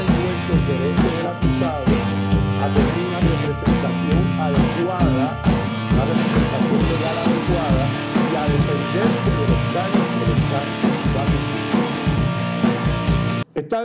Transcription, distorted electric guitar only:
0.08 0.97 F2 medium
0.08 0.98 F3 loud
0.97 1.18 D2 medium
0.97 1.20 D3 medium
1.19 muted distorted electric guitar stroke medium
1.42 1.64 C3 loud
1.42 1.64 C4 loud
1.64 1.83 D2 medium
1.87 2.76 G2 medium
1.87 2.77 G3 loud
2.77 3.21 F2 medium
2.77 3.22 F3 medium
3.22 3.44 D2 medium
3.22 3.44 D3 loud
3.46 3.63 D2 medium
3.68 4.55 F2 loud
3.68 4.55 F3 loud
4.55 4.76 D2 medium
4.55 4.77 D3 loud
4.77 muted distorted electric guitar stroke medium
4.99 5.22 C3 loud
4.99 5.22 C4 loud
5.22 5.41 D2 medium
5.44 5.66 G2 loud
5.44 5.67 G3 loud
5.66 6.11 A2 medium
5.66 6.11 A3 loud
6.12 6.56 D2 loud
6.12 6.56 D3 loud
6.57 6.79 G2 medium
6.57 6.79 G3 loud
6.79 7.02 D2 medium
6.79 7.02 A2 loud
6.79 7.04 D3 loud
7.02 7.24 D2 medium
7.02 7.24 A2 medium
7.02 7.26 D3 medium
7.25 7.48 D2 medium
7.25 7.47 A2 loud
7.25 7.49 D3 loud
7.48 7.69 D2 medium
7.48 7.69 A2 medium
7.48 7.71 D3 medium
7.69 7.91 D2 medium
7.69 7.92 A2 loud
7.69 7.93 D3 loud
7.92 8.15 D2 medium
7.92 8.15 A2 medium
7.92 8.17 D3 loud
8.16 8.36 D2 medium
8.16 8.36 A2 medium
8.16 8.38 D3 loud
8.36 8.58 D2 medium
8.36 8.58 A2 medium
8.36 8.60 D3 medium
8.58 8.79 A#2 medium
8.58 8.81 F3 loud
8.58 8.81 A#3 loud
8.80 9.01 A#2 medium
8.80 9.03 F3 medium
8.80 9.03 A#3 medium
9.03 9.24 A#2 medium
9.03 9.26 F3 medium
9.03 9.27 A#3 loud
9.25 9.47 A#2 medium
9.25 9.49 F3 medium
9.25 9.50 A#3 medium
9.48 9.68 A#2 medium
9.48 9.69 F3 medium
9.48 9.70 A#3 loud
9.69 9.91 A#2 loud
9.69 9.93 F3 medium
9.69 9.92 A#3 loud
9.92 10.12 A#2 medium
9.92 10.14 F3 loud
9.92 10.15 A#3 loud
10.13 10.35 A#2 medium
10.13 10.37 F3 medium
10.13 10.37 A#3 loud
10.36 10.58 D2 medium
10.36 10.59 A2 loud
10.36 10.60 D3 loud
10.58 10.81 D2 medium
10.58 10.80 A2 medium
10.58 10.83 D3 medium
10.81 11.02 D2 loud
10.81 11.02 A2 loud
10.81 11.03 D3 loud
11.02 11.27 D2 medium
11.02 11.27 A2 medium
11.02 11.28 D3 loud
11.27 11.50 D2 medium
11.27 11.50 A2 medium
11.27 11.52 D3 loud
11.50 11.71 D2 medium
11.50 11.71 A2 loud
11.50 11.72 D3 loud
11.71 11.91 D2 medium
11.71 11.92 A2 loud
11.71 11.94 D3 medium
11.92 12.14 D2 medium
11.92 12.15 A2 medium
11.92 12.16 D3 medium
12.15 12.36 A#2 loud
12.15 12.38 F3 loud
12.15 12.39 A#3 loud
12.38 12.59 A#2 medium
12.38 12.61 F3 medium
12.38 12.62 A#3 loud
12.60 12.82 A#2 loud
12.60 12.83 F3 loud
12.60 12.85 A#3 loud
12.84 13.06 A#2 medium
12.84 13.08 F3 medium
12.84 13.07 A#3 medium
13.07 13.29 A#2 medium
13.07 13.30 F3 loud
13.07 13.30 A#3 loud
13.30 13.43 A#2 medium
13.30 13.43 F3 loud
13.30 13.43 A#3 loud

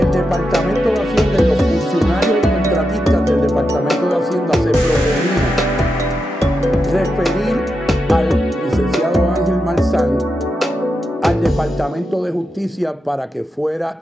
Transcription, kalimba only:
0.00 0.31 B3 medium
0.00 0.31 B4 medium
0.33 0.53 A4 medium
0.33 0.54 A5 medium
0.55 0.75 C#4 medium
0.55 0.74 C#5 medium
0.76 1.15 B3 medium
0.76 1.15 B4 medium
1.17 1.37 A4 medium
1.17 1.37 A5 medium
1.38 1.59 B3 medium
1.38 1.58 B4 loud
1.59 2.19 C#4 medium
1.59 2.18 C#5 medium
2.22 2.42 D4 medium
2.22 2.42 D5 medium
2.44 2.64 E4 medium
2.44 2.63 E5 medium
2.65 2.85 D4 medium
2.65 2.84 D5 medium
3.06 3.27 C#4 medium
3.06 3.26 C#5 loud
3.27 3.67 B3 medium
3.27 3.67 B4 loud
3.69 3.89 A4 medium
3.69 3.89 A5 medium
3.90 4.10 C#4 medium
3.90 4.10 C#5 medium
4.11 4.51 B3 medium
4.11 4.50 B4 medium
4.53 4.73 A4 medium
4.53 4.73 A5 medium
4.74 4.94 B3 medium
4.74 4.94 B4 loud
4.95 5.55 C#4 medium
4.95 5.54 C#5 medium
5.58 5.78 D4 medium
5.58 5.78 D5 medium
5.79 5.99 E4 medium
5.79 5.99 E5 medium
6.00 6.20 D4 medium
6.00 6.20 D5 medium
6.42 6.62 C#4 medium
6.42 6.61 C#5 loud
6.63 7.03 B3 medium
6.63 7.02 B4 medium
7.05 7.24 A4 medium
7.05 7.25 A5 medium
7.26 7.46 C#4 medium
7.26 7.46 C#5 medium
7.47 7.87 B3 medium
7.47 7.86 B4 medium
7.89 8.08 A4 medium
7.89 8.09 A5 medium
8.10 8.30 B3 medium
8.10 8.29 B4 loud
8.30 8.90 C#4 medium
8.30 8.90 C#5 medium
8.94 9.14 D4 medium
8.94 9.13 D5 medium
9.15 9.35 E4 medium
9.15 9.35 E5 medium
9.36 9.56 D4 medium
9.36 9.56 D5 medium
9.78 9.98 C#4 medium
9.78 9.97 C#5 loud
9.98 10.38 B3 medium
9.98 10.38 B4 loud
10.40 10.60 A4 medium
10.40 10.61 A5 medium
10.62 10.82 C#4 medium
10.62 10.81 C#5 medium
10.82 11.22 B3 medium
10.82 11.22 B4 medium
11.24 11.44 A4 medium
11.24 11.44 A5 medium
11.46 11.65 A5 medium

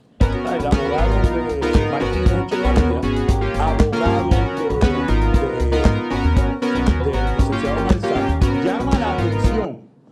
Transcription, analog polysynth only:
0.21 0.57 B3 medium
0.21 0.57 C#4 medium
0.21 0.57 F#4 medium
0.21 0.57 A#4 medium
0.72 0.96 B3 loud
0.72 0.98 C#4 medium
0.72 0.98 F#4 medium
0.72 0.98 A#4 loud
0.98 1.49 B3 medium
0.98 1.49 D#4 medium
0.98 1.49 F4 medium
0.98 1.04 G#4 medium
1.04 1.53 A#4 medium
1.62 1.98 B3 loud
1.62 1.98 D#4 loud
1.62 1.98 F4 medium
1.62 1.98 A#4 loud
2.00 2.41 B3 medium
2.00 2.42 C#4 medium
2.00 2.42 F#4 medium
2.00 2.42 A#4 medium
2.51 2.87 B3 loud
2.51 2.87 C#4 medium
2.51 2.88 F#4 medium
2.51 2.88 A#4 medium
3.03 3.29 B3 medium
3.03 3.29 C#4 medium
3.03 3.29 F#4 medium
3.03 3.29 G#4 medium
3.41 3.77 A#3 medium
3.41 3.77 C#4 medium
3.41 3.77 F4 medium
3.41 3.77 G4 medium
3.92 4.19 A#3 loud
3.92 4.20 C#4 medium
3.92 4.20 F4 medium
3.92 4.20 A#4 loud
4.31 4.67 B3 medium
4.31 4.67 C#4 medium
4.31 4.67 F#4 medium
4.31 4.67 A#4 medium
4.82 5.07 B3 loud
4.82 5.08 C#4 medium
4.82 5.08 F#4 medium
4.82 5.08 B4 medium
5.08 5.59 B3 medium
5.08 5.59 D#4 medium
5.08 5.60 F4 medium
5.08 5.60 A#4 medium
5.72 6.08 B3 medium
5.72 6.08 D#4 medium
5.72 6.08 F4 medium
5.72 6.08 A#4 loud
6.10 6.52 B3 medium
6.10 6.52 C#4 medium
6.10 6.52 F#4 medium
6.10 6.52 A#4 loud
6.62 6.98 B3 loud
6.62 6.98 C#4 medium
6.62 6.98 F#4 medium
6.62 6.98 A#4 loud
7.13 7.39 B3 medium
7.13 7.39 C#4 medium
7.13 7.39 F#4 medium
7.13 7.39 A#4 medium
7.52 7.88 A#3 medium
7.52 7.88 C#4 medium
7.52 7.88 F4 medium
7.52 7.88 G4 loud
8.03 8.30 A#3 loud
8.03 8.30 C#4 medium
8.03 8.30 F4 medium
8.03 8.30 G4 loud
8.41 8.77 B3 medium
8.41 8.77 C#4 medium
8.41 8.77 F#4 medium
8.41 8.78 A#4 medium
8.93 9.17 B3 medium
8.93 9.19 C#4 medium
8.93 9.19 F#4 medium
8.93 9.18 A#4 loud
9.18 9.65 B3 medium
9.18 9.65 D#4 medium
9.18 9.65 F4 medium
9.18 9.65 A#4 medium

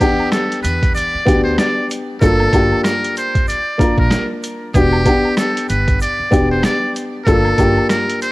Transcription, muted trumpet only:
0.00 0.28 G4 loud
0.31 0.60 A4 medium
0.63 0.92 B4 medium
0.95 1.42 D5 loud
1.43 1.56 C5 medium
1.59 1.87 D5 loud
2.21 2.81 A4 loud
2.84 3.13 A#4 medium
3.18 3.45 C5 medium
3.48 3.95 D5 loud
3.99 4.27 A#4 medium
4.75 5.34 G4 loud
5.37 5.66 A4 medium
5.69 5.98 B4 medium
6.02 6.48 D5 medium
6.51 6.63 C5 medium
6.65 6.93 D5 medium
7.25 7.85 A4 loud
7.90 8.18 A#4 medium
8.22 8.31 C5 medium

